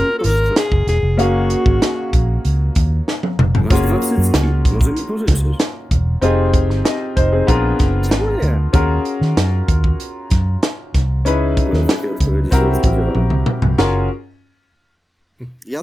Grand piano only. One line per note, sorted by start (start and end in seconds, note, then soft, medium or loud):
0.00 1.14 A#3 medium
0.00 1.14 C#4 medium
0.00 1.15 F4 medium
0.00 1.15 F#4 medium
0.00 1.15 G#4 medium
1.17 3.65 A#3 medium
1.17 3.66 C#4 medium
1.17 3.66 F#4 medium
1.17 3.67 G#4 medium
1.17 3.66 F5 medium
3.70 6.18 A#3 medium
3.70 6.18 C#4 medium
3.70 6.19 F4 medium
3.70 6.19 F#4 medium
3.70 6.19 G#4 medium
6.21 6.83 C4 medium
6.21 6.84 D#4 medium
6.21 6.84 F4 medium
6.21 6.84 G4 medium
6.21 6.85 G#4 medium
6.85 7.15 G4 medium
6.85 7.15 D#5 medium
7.16 7.32 D#4 medium
7.16 7.31 C5 medium
7.33 7.63 C4 medium
7.33 7.48 G#4 medium
7.47 8.71 B3 medium
7.47 8.71 D4 medium
7.47 8.72 F4 medium
7.47 8.72 G#4 medium
7.47 8.72 A#4 medium
8.73 11.21 C#4 medium
8.73 11.22 F4 medium
8.73 11.22 F#4 medium
8.73 11.22 G#4 medium
8.73 11.22 A#4 medium
11.25 12.49 C#4 medium
11.25 12.49 D#4 medium
11.25 12.50 E4 medium
11.25 12.50 G#4 medium
11.25 12.50 B4 medium
12.51 13.75 C4 medium
12.51 13.75 E4 medium
12.51 13.76 F#4 medium
12.51 13.76 G4 medium
12.51 13.76 A#4 medium
13.78 14.07 C#4 medium
13.78 14.07 F4 medium
13.78 14.07 F#4 medium
13.78 14.07 G#4 medium
13.78 14.07 A#4 medium